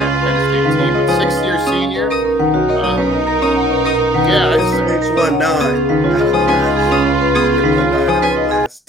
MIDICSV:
0, 0, Header, 1, 8, 480
1, 0, Start_track
1, 0, Tempo, 582524
1, 177, Time_signature, 3, 2, 24, 8
1, 7136, End_track
2, 0, Start_track
2, 0, Title_t, "Violin"
2, 0, Program_c, 0, 40
2, 776, Note_on_c, 0, 75, 55
2, 867, Note_off_c, 0, 75, 0
2, 894, Note_on_c, 0, 87, 62
2, 986, Note_off_c, 0, 87, 0
2, 1375, Note_on_c, 0, 87, 71
2, 1466, Note_off_c, 0, 87, 0
2, 1737, Note_on_c, 0, 87, 74
2, 1827, Note_off_c, 0, 87, 0
2, 2218, Note_on_c, 0, 75, 64
2, 2308, Note_off_c, 0, 75, 0
2, 2336, Note_on_c, 0, 87, 65
2, 2427, Note_off_c, 0, 87, 0
2, 2818, Note_on_c, 0, 87, 69
2, 2908, Note_off_c, 0, 87, 0
2, 3177, Note_on_c, 0, 87, 81
2, 3267, Note_off_c, 0, 87, 0
2, 3660, Note_on_c, 0, 75, 65
2, 3749, Note_off_c, 0, 75, 0
2, 3777, Note_on_c, 0, 87, 69
2, 3867, Note_off_c, 0, 87, 0
2, 4260, Note_on_c, 0, 87, 79
2, 4349, Note_off_c, 0, 87, 0
2, 4617, Note_on_c, 0, 87, 72
2, 4707, Note_off_c, 0, 87, 0
2, 5099, Note_on_c, 0, 75, 64
2, 5189, Note_off_c, 0, 75, 0
2, 5219, Note_on_c, 0, 87, 71
2, 5308, Note_off_c, 0, 87, 0
2, 5338, Note_on_c, 0, 80, 83
2, 5428, Note_off_c, 0, 80, 0
2, 5698, Note_on_c, 0, 87, 74
2, 5788, Note_off_c, 0, 87, 0
2, 6057, Note_on_c, 0, 87, 83
2, 6147, Note_off_c, 0, 87, 0
2, 6536, Note_on_c, 0, 75, 64
2, 6626, Note_off_c, 0, 75, 0
2, 6658, Note_on_c, 0, 87, 74
2, 6748, Note_off_c, 0, 87, 0
2, 6777, Note_on_c, 0, 80, 85
2, 6867, Note_off_c, 0, 80, 0
2, 7136, End_track
3, 0, Start_track
3, 0, Title_t, "Marimba"
3, 0, Program_c, 1, 12
3, 59, Note_on_c, 1, 77, 61
3, 183, Note_on_c, 1, 71, 75
3, 214, Note_off_c, 1, 77, 0
3, 335, Note_off_c, 1, 71, 0
3, 423, Note_on_c, 1, 68, 61
3, 537, Note_on_c, 1, 77, 82
3, 575, Note_off_c, 1, 68, 0
3, 693, Note_off_c, 1, 77, 0
3, 781, Note_on_c, 1, 68, 59
3, 894, Note_on_c, 1, 80, 79
3, 935, Note_off_c, 1, 68, 0
3, 1052, Note_off_c, 1, 80, 0
3, 1140, Note_on_c, 1, 75, 59
3, 1259, Note_on_c, 1, 80, 75
3, 1294, Note_off_c, 1, 75, 0
3, 1414, Note_off_c, 1, 80, 0
3, 1496, Note_on_c, 1, 77, 56
3, 1615, Note_on_c, 1, 71, 86
3, 1653, Note_off_c, 1, 77, 0
3, 1773, Note_off_c, 1, 71, 0
3, 1855, Note_on_c, 1, 70, 67
3, 1974, Note_on_c, 1, 78, 80
3, 2012, Note_off_c, 1, 70, 0
3, 2132, Note_off_c, 1, 78, 0
3, 2212, Note_on_c, 1, 70, 60
3, 2334, Note_on_c, 1, 82, 77
3, 2372, Note_off_c, 1, 70, 0
3, 2492, Note_off_c, 1, 82, 0
3, 2576, Note_on_c, 1, 75, 62
3, 2695, Note_on_c, 1, 82, 77
3, 2733, Note_off_c, 1, 75, 0
3, 2853, Note_off_c, 1, 82, 0
3, 2936, Note_on_c, 1, 78, 63
3, 3052, Note_on_c, 1, 71, 77
3, 3093, Note_off_c, 1, 78, 0
3, 3212, Note_off_c, 1, 71, 0
3, 3294, Note_on_c, 1, 70, 68
3, 3414, Note_on_c, 1, 78, 78
3, 3452, Note_off_c, 1, 70, 0
3, 3572, Note_off_c, 1, 78, 0
3, 3654, Note_on_c, 1, 70, 65
3, 3776, Note_on_c, 1, 82, 79
3, 3812, Note_off_c, 1, 70, 0
3, 3933, Note_off_c, 1, 82, 0
3, 4018, Note_on_c, 1, 75, 61
3, 4135, Note_on_c, 1, 82, 82
3, 4173, Note_off_c, 1, 75, 0
3, 4293, Note_off_c, 1, 82, 0
3, 4381, Note_on_c, 1, 78, 66
3, 4496, Note_on_c, 1, 71, 77
3, 4534, Note_off_c, 1, 78, 0
3, 4653, Note_off_c, 1, 71, 0
3, 4736, Note_on_c, 1, 68, 68
3, 4854, Note_on_c, 1, 77, 83
3, 4893, Note_off_c, 1, 68, 0
3, 5012, Note_off_c, 1, 77, 0
3, 5096, Note_on_c, 1, 68, 67
3, 5221, Note_on_c, 1, 80, 85
3, 5253, Note_off_c, 1, 68, 0
3, 5375, Note_off_c, 1, 80, 0
3, 5461, Note_on_c, 1, 75, 65
3, 5582, Note_on_c, 1, 80, 78
3, 5615, Note_off_c, 1, 75, 0
3, 5735, Note_off_c, 1, 80, 0
3, 5824, Note_on_c, 1, 77, 68
3, 5945, Note_on_c, 1, 71, 87
3, 5976, Note_off_c, 1, 77, 0
3, 6096, Note_off_c, 1, 71, 0
3, 6181, Note_on_c, 1, 68, 71
3, 6305, Note_on_c, 1, 77, 87
3, 6335, Note_off_c, 1, 68, 0
3, 6456, Note_off_c, 1, 77, 0
3, 6539, Note_on_c, 1, 68, 63
3, 6661, Note_on_c, 1, 80, 88
3, 6694, Note_off_c, 1, 68, 0
3, 6815, Note_off_c, 1, 80, 0
3, 6899, Note_on_c, 1, 75, 70
3, 7016, Note_on_c, 1, 80, 91
3, 7054, Note_off_c, 1, 75, 0
3, 7136, Note_off_c, 1, 80, 0
3, 7136, End_track
4, 0, Start_track
4, 0, Title_t, "Violin section"
4, 0, Program_c, 2, 48
4, 0, Note_on_c, 2, 65, 72
4, 0, Note_on_c, 2, 71, 74
4, 1464, Note_off_c, 2, 65, 0
4, 1464, Note_off_c, 2, 71, 0
4, 1614, Note_on_c, 2, 63, 78
4, 1618, Note_on_c, 2, 70, 76
4, 4343, Note_off_c, 2, 63, 0
4, 4345, Note_off_c, 2, 70, 0
4, 4499, Note_on_c, 2, 71, 76
4, 4500, Note_on_c, 2, 65, 77
4, 7136, Note_off_c, 2, 65, 0
4, 7136, Note_off_c, 2, 71, 0
4, 7136, End_track
5, 0, Start_track
5, 0, Title_t, "Vibraphone"
5, 0, Program_c, 3, 11
5, 0, Note_on_c, 3, 61, 75
5, 91, Note_off_c, 3, 61, 0
5, 173, Note_on_c, 3, 61, 54
5, 293, Note_on_c, 3, 68, 84
5, 332, Note_off_c, 3, 61, 0
5, 413, Note_on_c, 3, 61, 61
5, 452, Note_off_c, 3, 68, 0
5, 532, Note_on_c, 3, 71, 62
5, 572, Note_off_c, 3, 61, 0
5, 653, Note_on_c, 3, 65, 76
5, 692, Note_off_c, 3, 71, 0
5, 772, Note_on_c, 3, 73, 65
5, 812, Note_off_c, 3, 65, 0
5, 892, Note_on_c, 3, 63, 55
5, 932, Note_off_c, 3, 73, 0
5, 1012, Note_on_c, 3, 71, 75
5, 1052, Note_off_c, 3, 63, 0
5, 1131, Note_on_c, 3, 63, 66
5, 1171, Note_off_c, 3, 71, 0
5, 1251, Note_on_c, 3, 68, 70
5, 1291, Note_off_c, 3, 63, 0
5, 1372, Note_on_c, 3, 61, 76
5, 1411, Note_off_c, 3, 68, 0
5, 1531, Note_off_c, 3, 61, 0
5, 1614, Note_on_c, 3, 61, 59
5, 1733, Note_on_c, 3, 70, 83
5, 1772, Note_off_c, 3, 61, 0
5, 1852, Note_on_c, 3, 61, 55
5, 1892, Note_off_c, 3, 70, 0
5, 1973, Note_on_c, 3, 71, 63
5, 2011, Note_off_c, 3, 61, 0
5, 2093, Note_on_c, 3, 66, 81
5, 2132, Note_off_c, 3, 71, 0
5, 2214, Note_on_c, 3, 73, 63
5, 2252, Note_off_c, 3, 66, 0
5, 2334, Note_on_c, 3, 63, 62
5, 2372, Note_off_c, 3, 73, 0
5, 2454, Note_on_c, 3, 71, 74
5, 2492, Note_off_c, 3, 63, 0
5, 2575, Note_on_c, 3, 63, 65
5, 2612, Note_off_c, 3, 71, 0
5, 2695, Note_on_c, 3, 70, 71
5, 2732, Note_off_c, 3, 63, 0
5, 2815, Note_on_c, 3, 61, 75
5, 2852, Note_off_c, 3, 70, 0
5, 2933, Note_on_c, 3, 73, 56
5, 2972, Note_off_c, 3, 61, 0
5, 3055, Note_on_c, 3, 61, 62
5, 3092, Note_off_c, 3, 73, 0
5, 3173, Note_on_c, 3, 70, 80
5, 3213, Note_off_c, 3, 61, 0
5, 3293, Note_on_c, 3, 61, 58
5, 3332, Note_off_c, 3, 70, 0
5, 3413, Note_on_c, 3, 71, 67
5, 3452, Note_off_c, 3, 61, 0
5, 3534, Note_on_c, 3, 66, 79
5, 3572, Note_off_c, 3, 71, 0
5, 3653, Note_on_c, 3, 73, 63
5, 3692, Note_off_c, 3, 66, 0
5, 3775, Note_on_c, 3, 63, 56
5, 3812, Note_off_c, 3, 73, 0
5, 3894, Note_on_c, 3, 71, 75
5, 3933, Note_off_c, 3, 63, 0
5, 4014, Note_on_c, 3, 63, 69
5, 4052, Note_off_c, 3, 71, 0
5, 4136, Note_on_c, 3, 70, 74
5, 4172, Note_off_c, 3, 63, 0
5, 4257, Note_on_c, 3, 61, 73
5, 4293, Note_off_c, 3, 70, 0
5, 4377, Note_on_c, 3, 73, 56
5, 4413, Note_off_c, 3, 61, 0
5, 4497, Note_on_c, 3, 61, 63
5, 4533, Note_off_c, 3, 73, 0
5, 4617, Note_on_c, 3, 68, 81
5, 4653, Note_off_c, 3, 61, 0
5, 4738, Note_on_c, 3, 61, 64
5, 4773, Note_off_c, 3, 68, 0
5, 4858, Note_on_c, 3, 71, 67
5, 4893, Note_off_c, 3, 61, 0
5, 4977, Note_on_c, 3, 65, 79
5, 5013, Note_off_c, 3, 71, 0
5, 5097, Note_on_c, 3, 73, 66
5, 5133, Note_off_c, 3, 65, 0
5, 5216, Note_on_c, 3, 63, 65
5, 5253, Note_off_c, 3, 73, 0
5, 5336, Note_on_c, 3, 71, 72
5, 5373, Note_off_c, 3, 63, 0
5, 5455, Note_on_c, 3, 63, 63
5, 5493, Note_off_c, 3, 71, 0
5, 5577, Note_on_c, 3, 68, 78
5, 5613, Note_off_c, 3, 63, 0
5, 5696, Note_on_c, 3, 61, 84
5, 5733, Note_off_c, 3, 68, 0
5, 5815, Note_on_c, 3, 73, 63
5, 5853, Note_off_c, 3, 61, 0
5, 5935, Note_on_c, 3, 61, 64
5, 5973, Note_off_c, 3, 73, 0
5, 6055, Note_on_c, 3, 68, 89
5, 6092, Note_off_c, 3, 61, 0
5, 6173, Note_on_c, 3, 61, 64
5, 6212, Note_off_c, 3, 68, 0
5, 6293, Note_on_c, 3, 71, 64
5, 6332, Note_off_c, 3, 61, 0
5, 6413, Note_on_c, 3, 65, 77
5, 6452, Note_off_c, 3, 71, 0
5, 6533, Note_on_c, 3, 73, 68
5, 6572, Note_off_c, 3, 65, 0
5, 6655, Note_on_c, 3, 63, 65
5, 6692, Note_off_c, 3, 73, 0
5, 6775, Note_on_c, 3, 71, 80
5, 6813, Note_off_c, 3, 63, 0
5, 6895, Note_on_c, 3, 63, 70
5, 6933, Note_off_c, 3, 71, 0
5, 7013, Note_on_c, 3, 68, 74
5, 7053, Note_off_c, 3, 63, 0
5, 7136, Note_off_c, 3, 68, 0
5, 7136, End_track
6, 0, Start_track
6, 0, Title_t, "Oboe"
6, 0, Program_c, 4, 68
6, 0, Note_on_c, 4, 65, 63
6, 1464, Note_off_c, 4, 65, 0
6, 1617, Note_on_c, 4, 63, 63
6, 4344, Note_off_c, 4, 63, 0
6, 4495, Note_on_c, 4, 65, 71
6, 7136, Note_off_c, 4, 65, 0
6, 7136, End_track
7, 0, Start_track
7, 0, Title_t, "Grand piano"
7, 0, Program_c, 5, 0
7, 0, Note_on_c, 5, 61, 59
7, 94, Note_off_c, 5, 61, 0
7, 537, Note_on_c, 5, 51, 81
7, 656, Note_on_c, 5, 61, 64
7, 693, Note_off_c, 5, 51, 0
7, 813, Note_off_c, 5, 61, 0
7, 892, Note_on_c, 5, 53, 79
7, 1014, Note_on_c, 5, 61, 62
7, 1052, Note_off_c, 5, 53, 0
7, 1172, Note_off_c, 5, 61, 0
7, 1375, Note_on_c, 5, 61, 64
7, 1532, Note_off_c, 5, 61, 0
7, 1972, Note_on_c, 5, 51, 82
7, 2095, Note_on_c, 5, 61, 56
7, 2132, Note_off_c, 5, 51, 0
7, 2252, Note_off_c, 5, 61, 0
7, 2335, Note_on_c, 5, 54, 76
7, 2456, Note_on_c, 5, 61, 63
7, 2493, Note_off_c, 5, 54, 0
7, 2613, Note_off_c, 5, 61, 0
7, 2819, Note_on_c, 5, 61, 65
7, 2974, Note_off_c, 5, 61, 0
7, 3417, Note_on_c, 5, 51, 86
7, 3535, Note_on_c, 5, 61, 61
7, 3573, Note_off_c, 5, 51, 0
7, 3693, Note_off_c, 5, 61, 0
7, 3776, Note_on_c, 5, 54, 81
7, 3899, Note_on_c, 5, 61, 67
7, 3933, Note_off_c, 5, 54, 0
7, 4054, Note_off_c, 5, 61, 0
7, 4259, Note_on_c, 5, 61, 68
7, 4414, Note_off_c, 5, 61, 0
7, 4620, Note_on_c, 5, 59, 68
7, 4774, Note_off_c, 5, 59, 0
7, 4858, Note_on_c, 5, 51, 89
7, 4978, Note_on_c, 5, 61, 69
7, 5014, Note_off_c, 5, 51, 0
7, 5133, Note_off_c, 5, 61, 0
7, 5218, Note_on_c, 5, 53, 81
7, 5337, Note_on_c, 5, 61, 65
7, 5374, Note_off_c, 5, 53, 0
7, 5493, Note_off_c, 5, 61, 0
7, 5699, Note_on_c, 5, 61, 71
7, 5854, Note_off_c, 5, 61, 0
7, 6058, Note_on_c, 5, 59, 77
7, 6214, Note_off_c, 5, 59, 0
7, 6293, Note_on_c, 5, 51, 89
7, 6418, Note_on_c, 5, 61, 65
7, 6452, Note_off_c, 5, 51, 0
7, 6574, Note_off_c, 5, 61, 0
7, 6657, Note_on_c, 5, 53, 87
7, 6778, Note_on_c, 5, 61, 66
7, 6813, Note_off_c, 5, 53, 0
7, 6933, Note_off_c, 5, 61, 0
7, 7136, End_track
8, 0, Start_track
8, 0, Title_t, "Double bass section"
8, 0, Program_c, 6, 48
8, 0, Note_on_c, 6, 37, 58
8, 1487, Note_off_c, 6, 37, 0
8, 1615, Note_on_c, 6, 35, 61
8, 4367, Note_off_c, 6, 35, 0
8, 4497, Note_on_c, 6, 37, 67
8, 7136, Note_off_c, 6, 37, 0
8, 7136, End_track
0, 0, End_of_file